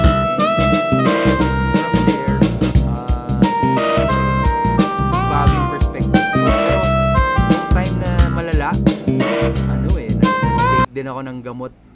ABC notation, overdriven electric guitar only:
X:1
M:4/4
L:1/8
Q:"Swing 16ths" 1/4=88
K:Cmix
V:1 name="Overdriven electric guitar"
z3 [EBd] z4 | z3 [EBd] z4 | z3 [EBd] z4 | z3 [EBd] z4 |]